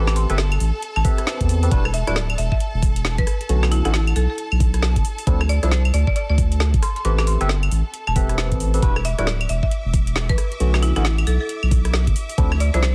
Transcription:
Already playing: A1 C4 G4 A4 B4 E5 A5
0.07 D6, cross-stick, snare, claves
0.16 C6, open hi-hat
0.30 G1 C4 G4 A4 B4 E5, cross-stick, closed hi-hat
0.38 snare
0.52 closed hi-hat, claves
0.60 A1, open hi-hat
0.82 closed hi-hat
0.96 A1 A5, claves
1.05 C4 G4 A4 B4 E5, kick, open hi-hat
1.18 cross-stick, closed hi-hat
1.27 snare
1.41 E2, kick, closed hi-hat
1.49 open hi-hat
1.63 C4 G4 A4 B4 E5, open hi-hat
1.71 E1 G3 D4 E4 F#4 B4, kick, closed hi-hat
1.85 cross-stick, claves
1.94 E5, open hi-hat
2.07 D1 G3 D4 E4 F#4 B4 D5, cross-stick, closed hi-hat
2.16 D5, snare
2.30 closed hi-hat, claves
2.38 E1 E5, open hi-hat
2.52 E5, kick
2.60 closed hi-hat
2.74 E1
2.83 kick, open hi-hat
2.96 closed hi-hat
3.05 snare
3.18 B1 B4, kick, closed hi-hat
3.27 cross-stick, open hi-hat
3.41 closed hi-hat
3.49 B1 D3 A3 B3 C#4 F#4, closed hi-hat
3.63 cross-stick, snare, claves
3.71 E4, open hi-hat
3.85 A1 D3 A3 B3 C#4 E4 F#4, cross-stick, closed hi-hat
3.94 E4, snare
4.07 closed hi-hat, claves
4.16 B1 A4, open hi-hat
4.30 A4
4.38 closed hi-hat
4.52 B1, claves
4.60 kick, open hi-hat
4.74 cross-stick, closed hi-hat
4.83 snare
4.96 F#1, kick, closed hi-hat
5.05 open hi-hat
5.18 open hi-hat
5.27 D2 F3 C4 D4 E4 A4, kick, closed hi-hat
5.41 cross-stick, claves
5.49 D5, open hi-hat
5.63 C2 F3 C4 D4 E4 A4 C5, cross-stick, closed hi-hat
5.71 C5, snare
5.85 closed hi-hat, claves
5.94 D2 D5, open hi-hat
6.07 D5, kick
6.16 D5, closed hi-hat
6.29 D2 D5
6.38 kick, open hi-hat
6.52 closed hi-hat
6.60 snare
6.74 A1, kick, closed hi-hat
6.83 C6, cross-stick, open hi-hat
6.96 C6, closed hi-hat
7.05 A1 C4 G4 A4 B4 E5 D6, closed hi-hat
7.18 D6, cross-stick, snare, claves
7.27 C6, open hi-hat
7.41 G1 C4 G4 A4 B4 E5, cross-stick, closed hi-hat
7.49 snare
7.63 closed hi-hat, claves
7.71 A1, open hi-hat
7.94 closed hi-hat
8.07 E1 A5, claves
8.16 C4 G4 A4 B4 E5, kick, open hi-hat
8.29 cross-stick, closed hi-hat
8.38 snare
8.52 A1, kick, closed hi-hat
8.60 open hi-hat
8.74 C4 G4 A4 B4 E5, open hi-hat
8.82 E1 G3 D4 E4 F#4 B4 E5 D6, kick, closed hi-hat
8.96 cross-stick, claves
9.05 E5, open hi-hat
9.18 D1 G3 D4 E4 F#4 B4 D5, cross-stick, closed hi-hat
9.27 D5, snare
9.41 closed hi-hat, claves
9.49 E1 E5, open hi-hat
9.63 E5, kick
9.71 closed hi-hat
9.85 E1
9.94 kick, open hi-hat
10.07 closed hi-hat
10.16 snare
10.29 B1 B4, kick, closed hi-hat
10.38 cross-stick, open hi-hat
10.52 closed hi-hat
10.60 B1 D3 A3 B3 C#4 F#4, closed hi-hat
10.74 cross-stick, snare, claves
10.82 E4, open hi-hat
10.96 A1 D3 A3 B3 C#4 E4 F#4, cross-stick, closed hi-hat
11.05 E4, snare
11.18 closed hi-hat, claves
11.27 B1 A4, open hi-hat
11.41 A4
11.49 closed hi-hat
11.63 B1, claves
11.71 kick, open hi-hat
11.85 cross-stick, closed hi-hat
11.94 snare
12.07 F#1, kick, closed hi-hat
12.16 open hi-hat
12.30 open hi-hat
12.38 D2 F3 C4 D4 E4 A4, kick, closed hi-hat
12.52 cross-stick, claves
12.60 D5, open hi-hat
12.74 C2 F3 C4 D4 E4 A4 C5, cross-stick, closed hi-hat
12.82 C5, snare

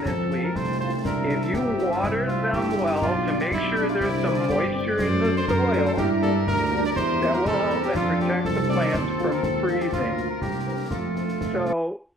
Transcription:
Already playing: C4
0.05 F2 C4 A4 A5, concert bass drum, snare
0.31 F3 C4 F4, snare
0.44 A#4
0.55 C2 A3 C5, concert bass drum, snare
0.79 F3 C4 F4 C5
1.04 C2 C4 D4 A#4 E5, concert bass drum, snare, crash
1.29 G3 C4 E4, snare
1.42 A4, snare
1.53 G1 C4 G4, concert bass drum, snare
1.78 G3 C4 E4, snare
1.92 F4, snare
2.02 C2 E4, concert bass drum, snare
2.28 G3 C4 E4 F4, snare
2.53 G1 E4 G4, concert bass drum, snare
2.76 G3 C4 E4
3.01 B1 D4 F4 G4 D5, concert bass drum, snare
3.26 G3 D4, snare
3.39 G4, snare
3.50 B1 D4 E4, concert bass drum, snare
3.76 G3 D4, snare
3.88 F4, snare
4.00 C2 C4 E4, concert bass drum, snare
4.25 G3 C4
4.40 F4
4.49 G1 G4, concert bass drum, snare
4.74 G3 C4
4.99 F#2 A4 C5 D5, concert bass drum, snare, crash
5.23 A3 C4 D4, snare
5.36 C5, snare
5.48 F#2 D4 A#4, concert bass drum, snare
5.72 A3 C4 D4, snare
5.85 A4, snare
5.97 G2 E4 G4 A#4, concert bass drum, snare
6.21 G3 A#3 D4 A4, snare
6.47 D2 D4 A#4, concert bass drum, snare
6.72 G3 A#3 D4
6.85 D5
6.96 E2 E4 C5, concert bass drum, snare
7.21 G3 A#3 C4, snare
7.33 A#4, snare
7.45 E2 C4 A4, concert bass drum, snare
7.70 G3 A#3 C4, snare
7.83 G4, snare
7.95 F2 D4 F4 A4, concert bass drum, snare
8.20 F3 A3 C4 G4, snare
8.45 C2 C4 A4, concert bass drum, snare
8.69 F3 A3 C4 D5
8.94 D#2 C4 C5, concert bass drum, snare, crash
9.18 F3 A3 F4, snare
9.31 A#4, snare
9.43 D#2 A4, concert bass drum, snare
9.68 F3 A3 F4, snare
9.80 G4, snare
9.93 D2 F4 A#4, concert bass drum, snare
10.17 F3 A#3 F4, snare
10.30 A#4
10.41 C2 A#3 E4 G4, concert bass drum, snare
10.67 E3 A#3 C4
10.91 F2 A3 F4 A4, concert bass drum, snare
11.16 F3 A3 C4, snare
11.28 snare
11.41 C2, concert bass drum, snare
11.65 F3 A3 C4, snare

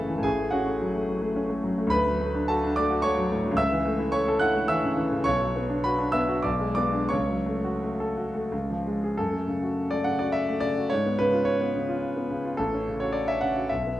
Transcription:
Already playing: F#1 F#2 C#3 E3 A3 C#4 E4 F#4 G#4 A4 B4 F#5 G#5 A5 B5
0.10 E3
0.18 A2
0.23 A1 G#4 G#5
0.38 A3
0.51 C#4 F#4 F#5
0.67 A3
0.81 F#3
0.95 A3
1.09 F#3
1.22 A3
1.36 C#4
1.50 A3
1.64 F#3
1.78 A3
1.87 D2 B5
1.91 B4
2.07 F#3
2.21 A3
2.35 D4
2.48 F#4 A4 A5
2.64 D4
2.76 A3 D5 D6
2.90 F#4
3.02 A3 C#5 C#6
3.17 F#3
3.32 A2
3.46 F#3
3.51 C#2
3.57 E5 E6
3.72 E3
3.85 A3
3.99 E4
4.12 A3 C#5 C#6
4.28 A4
4.40 E4 F#5 F#6
4.55 A3
4.68 E3 E5 E6
4.84 C#3
4.97 E3
5.12 C#3
5.24 B1 C#5 C#6
5.42 F#3
5.56 B3
5.69 D4
5.84 F#4 B4 B5
5.99 D4
6.12 B3 E5 E6
6.28 F#4
6.43 B1 D5 D6
6.60 G#3
6.75 B3 D5 D6
6.93 D4
7.09 C#2 C#5 C#6
7.29 F#3
7.46 A3
7.64 F#4
7.83 A3
8.00 A4
8.17 F#4
8.34 A3
8.52 C#2
8.70 F3
8.87 G#3
9.04 G#4
9.17 F#2 A4
9.33 A3
9.48 C#3
9.63 F#4
9.91 A3 D5
10.04 C#3 F#5
10.19 F#4 D5
10.32 E5
10.49 A3
10.60 C#3 D5
10.77 F#4
10.90 G#2 C#5
11.06 B3
11.19 C#3 B4
11.33 F4
11.45 C#5
11.61 B3
11.76 C#3
11.89 F4
12.16 B3
12.30 C#3
12.45 F4
12.57 A1 A4
12.74 C#4
12.88 C#3
13.00 F#4 C#5
13.13 D5
13.28 C#4 E5
13.41 C#3 F#5
13.57 F#4
13.69 B1 E5
13.87 B3

